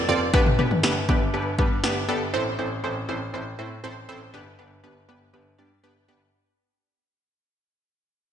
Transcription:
0.09 F1 C4 F4 A4 D5
0.34 G1 B3 D4 G4 B4, kick
0.46 mid tom
0.59 G1 B3 D4 G4 B4, mid tom
0.71 mid tom
0.83 G1 B3 D4 G4 B4, snare
1.09 G1 B3 D4 G4 B4, kick
1.34 G1 B3 D4 G4 B4
1.59 G2 B3 D4 G4 B4, kick
1.84 G1 B3 D4 G4 B4, snare
2.08 G1 B3 D4 G4 A4
2.34 A1 C4 E4 A4 C5
2.59 A1 C4 E4 A4 C5
2.84 A1 C4 E4 A4 C5
3.09 A1 C4 E4 A4 C5
3.33 A1 C4 E4 A4 C5
3.58 A2 C4 E4 A4 C5
3.84 A1 C4 E4 A4 C5
4.09 A1 C4 E4 A4 C5
4.34 G1 B3 D4 G4 B4
4.59 G1 B3 D4 G4 B4
4.84 G1 B3 D4 G4 B4
5.09 G1 B3 D4 G4 B4
5.33 G1 B3 D4 G4 B4
5.58 G2 B3 D4 G4 D5
5.83 G1 B3 D4 G4 B4
6.08 G1 B3 D4 G4 B4

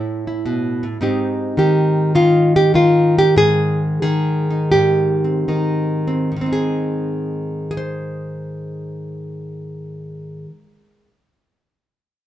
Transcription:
Already playing: A2 E4 C#5
0.27 E4
0.46 B2
0.83 A2
1.01 G#2 C4 D#4 G4
1.57 D#3 G4
2.15 D#3 F4
2.56 G4
2.74 D#3 F4
3.19 G4
3.36 G#2 G#4
4.02 D#3 G#4
4.51 D#4
4.72 G#2 G4
5.24 C4
5.48 D#3 D#4
6.08 C4
6.32 G#2
6.36 D#3
6.41 C4
6.46 D#4
6.53 G#4
7.71 G#4
7.77 C5

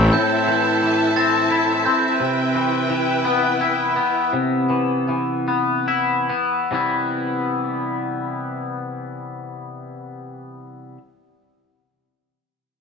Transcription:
Already playing: E3 C4 E4 A4 E5 G5 G6
0.13 A2 A5 G6
0.48 E3 G6
0.83 E3
1.16 C4 A6
1.51 E4
1.85 C4 G6
2.20 C3 E4 B4 G5
2.55 E3
2.90 E3
3.25 B3
3.61 E4
3.96 B3
4.33 C3
4.70 E3
5.09 E3
5.48 B3
5.88 E4
6.29 B3
6.71 C3 E3 G3 B3 E4

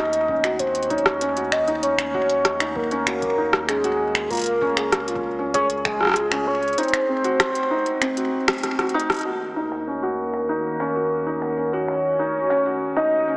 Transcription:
Already playing: D#2 C#4 D#4 F#4 D#5
0.13 closed hi-hat
0.28 C#4, kick
0.44 F#4, finger snap, closed hi-hat
0.59 C5, kick, closed hi-hat
0.75 closed hi-hat
0.83 closed hi-hat
0.90 D#4 C#5, kick, closed hi-hat
0.98 closed hi-hat
1.06 cross-stick
1.21 C#4, closed hi-hat
1.37 F#4, closed hi-hat
1.52 D#5, finger snap
1.68 D#4, closed hi-hat
1.83 C#5, closed hi-hat
1.99 C#4, finger snap, closed hi-hat
2.14 F#4, kick
2.29 closed hi-hat
2.45 cross-stick, closed hi-hat
2.60 D#4, finger snap, closed hi-hat
2.76 A#4, kick
2.91 C#4, closed hi-hat
3.07 F#4, finger snap, closed hi-hat
3.22 kick, closed hi-hat
3.38 D#4
3.53 cross-stick
3.68 C#4 G#4, finger snap, closed hi-hat
3.84 F#4, closed hi-hat
4.15 finger snap, closed hi-hat
4.30 C#2 F4 A#4, kick, closed hi-hat
4.33 closed hi-hat
4.35 closed hi-hat
4.37 closed hi-hat
4.39 closed hi-hat
4.42 closed hi-hat
4.44 closed hi-hat
4.46 closed hi-hat
4.61 C#4, kick
4.77 G#4, finger snap, closed hi-hat
4.92 cross-stick, closed hi-hat
5.08 F4, closed hi-hat
5.16 kick
5.39 C#4
5.54 G#4 C#5, kick, closed hi-hat
5.70 closed hi-hat
5.85 G#4, finger snap, kick
6.01 F4, cross-stick
6.03 cross-stick
6.05 cross-stick
6.07 cross-stick
6.09 cross-stick
6.12 cross-stick
6.14 cross-stick, closed hi-hat
6.31 C#4, finger snap
6.47 G#4 C#5
6.63 closed hi-hat
6.68 closed hi-hat
6.73 closed hi-hat
6.78 D#4 C5, closed hi-hat
6.83 closed hi-hat
6.88 closed hi-hat
6.94 finger snap, closed hi-hat
7.09 C4
7.24 F#4, closed hi-hat
7.40 finger snap, cross-stick, closed hi-hat
7.55 closed hi-hat
7.71 D#4
7.86 closed hi-hat
8.02 C4, finger snap, closed hi-hat
8.17 F#4, closed hi-hat
8.48 C4, finger snap, cross-stick, closed hi-hat
8.53 closed hi-hat
8.58 closed hi-hat
8.63 cross-stick, closed hi-hat
8.79 F#4, cross-stick, closed hi-hat
8.89 closed hi-hat
8.94 D#4
9.00 closed hi-hat
9.10 cross-stick, closed hi-hat
9.12 closed hi-hat
9.14 closed hi-hat
9.17 closed hi-hat
9.19 closed hi-hat
9.21 closed hi-hat
9.23 D#2 D#3 C#4 F#4 A#4, finger snap, closed hi-hat
9.41 closed hi-hat
9.56 D#4
9.72 finger snap
9.87 C#4, closed hi-hat
10.03 F#4
10.34 finger snap, closed hi-hat
10.41 closed hi-hat
10.45 closed hi-hat
10.49 D#4, closed hi-hat
10.57 closed hi-hat
10.61 closed hi-hat
10.65 closed hi-hat
10.80 C#4, finger snap
10.96 F#4
11.03 closed hi-hat
11.26 D#4, closed hi-hat
11.42 finger snap
11.57 C#4, closed hi-hat
11.73 F#4 C#5, closed hi-hat
11.88 finger snap, closed hi-hat
12.19 D#4
12.27 closed hi-hat
12.35 closed hi-hat
12.50 C#4, finger snap, closed hi-hat
12.66 F#4
12.81 closed hi-hat
12.96 D#4 D#5, finger snap, closed hi-hat
13.12 closed hi-hat
13.28 C#4

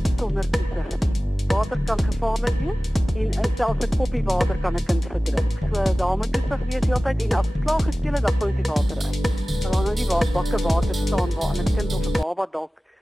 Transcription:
Already playing: E1
0.05 kick, closed hi-hat
0.18 closed hi-hat
0.30 mid tom
0.43 closed hi-hat
0.54 kick, cross-stick, closed hi-hat
0.91 E1, closed hi-hat
1.02 G1, kick, closed hi-hat
1.15 closed hi-hat
1.39 closed hi-hat
1.50 kick, cross-stick, closed hi-hat
1.63 closed hi-hat
1.74 D1, mid tom
1.88 closed hi-hat
1.99 kick, closed hi-hat
2.12 closed hi-hat
2.36 closed hi-hat
2.47 kick, cross-stick, closed hi-hat
2.60 mid tom
2.84 closed hi-hat
2.95 kick, closed hi-hat
3.08 kick, closed hi-hat
3.20 G1
3.33 closed hi-hat
3.44 kick, cross-stick, closed hi-hat
3.57 closed hi-hat
3.68 D1, mid tom
3.81 closed hi-hat
3.92 kick, closed hi-hat
4.05 closed hi-hat
4.17 mid tom
4.30 closed hi-hat
4.41 kick, cross-stick, closed hi-hat
4.78 closed hi-hat
4.89 kick, closed hi-hat
5.02 closed hi-hat
5.13 A1
5.26 closed hi-hat
5.37 kick, cross-stick, closed hi-hat
5.51 closed hi-hat
5.61 E1, mid tom
5.75 closed hi-hat
5.86 kick, closed hi-hat
5.99 closed hi-hat
6.23 closed hi-hat
6.34 kick, cross-stick, closed hi-hat
6.47 mid tom
6.71 closed hi-hat
6.83 kick, closed hi-hat
6.96 kick, closed hi-hat
7.07 A1
7.20 closed hi-hat
7.31 kick, cross-stick, closed hi-hat
7.44 closed hi-hat
7.55 E1, mid tom
7.68 closed hi-hat
7.79 E1, kick, closed hi-hat
7.92 closed hi-hat
8.04 mid tom
8.17 C2, closed hi-hat
8.28 kick, cross-stick, closed hi-hat
8.41 closed hi-hat
8.65 cross-stick, closed hi-hat
8.76 G1 G3 D4 A4 B4, kick, closed hi-hat, tambourine
8.89 closed hi-hat, tambourine
9.00 tambourine
9.13 closed hi-hat, tambourine
9.24 kick, cross-stick, closed hi-hat, tambourine
9.37 closed hi-hat, tambourine
9.48 D1, mid tom, tambourine
9.61 closed hi-hat, tambourine
9.73 kick, closed hi-hat, tambourine
9.86 closed hi-hat, tambourine
9.97 tambourine
10.10 closed hi-hat, tambourine
10.21 kick, cross-stick, closed hi-hat, tambourine
10.34 mid tom, tambourine
10.45 tambourine
10.58 closed hi-hat, tambourine
10.70 kick, closed hi-hat, tambourine
10.82 kick, closed hi-hat, tambourine
10.94 G1, tambourine
11.07 closed hi-hat, tambourine
11.18 kick, cross-stick, closed hi-hat, tambourine
11.31 closed hi-hat, tambourine
11.41 D1, mid tom, tambourine
11.54 closed hi-hat, tambourine
11.66 kick, closed hi-hat, tambourine
11.79 closed hi-hat, tambourine
11.90 mid tom, tambourine
12.03 closed hi-hat, tambourine
12.15 kick, cross-stick, closed hi-hat, tambourine

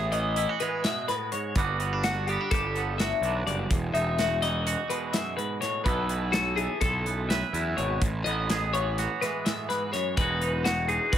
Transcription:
Already playing: A1 A2 E3 B3 G#4 E5
0.12 E3 B3 D#5, closed hi-hat
0.36 E4, closed hi-hat
0.49 F#4
0.60 E3 G#3 B4, closed hi-hat
0.84 B2 E5, snare, closed hi-hat
1.08 A2 B4, snare, closed hi-hat
1.32 G#2 C#5, closed hi-hat
1.55 G1 G2 G3 B3 D4 F#4 B4, kick, closed hi-hat
1.80 B3, closed hi-hat
1.93 D4
2.03 F#4, snare, closed hi-hat
2.27 G3 B3 G4, closed hi-hat
2.41 D4
2.51 G1 G4 A4, kick, snare, closed hi-hat
2.76 D3 B3, closed hi-hat
2.98 F#4 E5, snare, closed hi-hat
3.21 B1 D4, closed hi-hat
3.45 F#1 G2 D5, closed hi-hat
3.70 E1 E2, kick, closed hi-hat
3.94 E1 D#4 E5, closed hi-hat
4.18 F#4, snare, closed hi-hat
4.42 E3 D#4 D#5, snare, closed hi-hat
4.67 F#4, closed hi-hat
4.90 B2 G#3 B4, closed hi-hat
5.13 F#2 E5, snare, closed hi-hat
5.37 G#2 B4, closed hi-hat
5.61 A2 C#5, snare, closed hi-hat
5.84 B1 B2 E3 B3 E4 B4, kick, closed hi-hat
5.88 A4
6.09 E4, closed hi-hat
6.32 F#4 A4, snare, closed hi-hat
6.56 E3 E4 G#4, closed hi-hat
6.81 B1 A4, kick, closed hi-hat
7.06 F#2 B3, closed hi-hat
7.29 B4 E5, snare, closed hi-hat
7.53 E2 E4, closed hi-hat
7.77 G#1 B2 C#5, closed hi-hat
8.02 A1 A2, kick, closed hi-hat
8.24 A1 B3 D#5, closed hi-hat
8.50 G#4, snare, closed hi-hat
8.73 E3 B3 C#5, closed hi-hat
8.98 F#4, snare, closed hi-hat
9.21 E3 G#3 B4, snare, closed hi-hat
9.45 A2 E5, snare, closed hi-hat
9.69 G#2 B4, snare, closed hi-hat
9.93 F#2 C#5, snare, closed hi-hat
10.17 E1 E2 E3 G#3 D#4 B4, kick, closed hi-hat
10.21 F#4
10.42 D#4, closed hi-hat
10.65 F#4, snare, closed hi-hat
10.88 E3 D#4 G#4, closed hi-hat
11.12 E1 F#4 B4, kick, closed hi-hat

